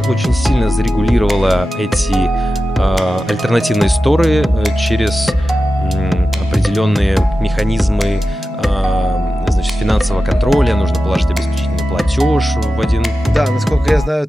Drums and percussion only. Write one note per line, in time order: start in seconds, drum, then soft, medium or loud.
0.04 closed hi-hat medium
0.24 kick medium
0.24 closed hi-hat medium
0.45 kick loud
0.45 closed hi-hat medium
0.88 closed hi-hat medium
1.08 kick medium
1.30 finger snap loud
1.30 closed hi-hat medium
1.51 closed hi-hat medium
1.72 closed hi-hat medium
1.92 kick loud
1.92 cross-stick loud
1.92 closed hi-hat medium
2.13 closed hi-hat medium
2.56 closed hi-hat medium
2.76 kick medium
2.97 finger snap loud
2.97 closed hi-hat medium
3.18 closed hi-hat soft
3.29 cross-stick loud
3.29 closed hi-hat medium
3.39 closed hi-hat medium
3.60 closed hi-hat soft
3.67 closed hi-hat medium
3.74 closed hi-hat medium
3.81 kick loud
3.81 closed hi-hat medium
4.23 closed hi-hat medium
4.44 kick medium
4.65 finger snap loud
4.65 closed hi-hat medium
4.86 closed hi-hat medium
5.07 closed hi-hat medium
5.28 kick loud
5.28 cross-stick loud
5.28 closed hi-hat medium
5.49 closed hi-hat medium
5.91 closed hi-hat medium
6.12 kick loud
6.33 finger snap loud
6.33 closed hi-hat medium
6.54 kick loud
6.54 closed hi-hat medium
6.65 cross-stick loud
6.75 closed hi-hat medium
6.96 kick loud
6.96 closed hi-hat medium
7.17 kick loud
7.17 closed hi-hat medium
7.59 closed hi-hat medium
7.80 kick loud
8.01 finger snap loud
8.01 closed hi-hat medium
8.22 closed hi-hat medium
8.43 closed hi-hat medium
8.63 kick medium
8.63 cross-stick loud
8.63 closed hi-hat medium
9.47 kick medium
9.69 finger snap loud
9.90 kick loud
10.01 cross-stick loud
10.31 kick loud
10.52 kick loud
10.52 closed hi-hat medium
10.95 closed hi-hat medium
11.15 kick medium
11.36 finger snap loud
11.36 closed hi-hat medium
11.57 closed hi-hat medium
11.78 closed hi-hat medium
11.99 kick loud
11.99 cross-stick loud
11.99 closed hi-hat medium
12.20 closed hi-hat medium
12.63 closed hi-hat medium
12.83 kick medium
13.04 finger snap loud
13.04 closed hi-hat medium
13.25 kick loud
13.25 closed hi-hat medium
13.36 cross-stick loud
13.46 closed hi-hat medium
13.67 kick loud
13.67 closed hi-hat medium
13.88 kick loud
13.88 closed hi-hat medium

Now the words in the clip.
очень сильно зарегулировала эти э, альтернативные сторы э, через определенные механизмы а, значит, финансового контроля, нужно положить обеспечительный платеж в один. Да, насколько я знаю,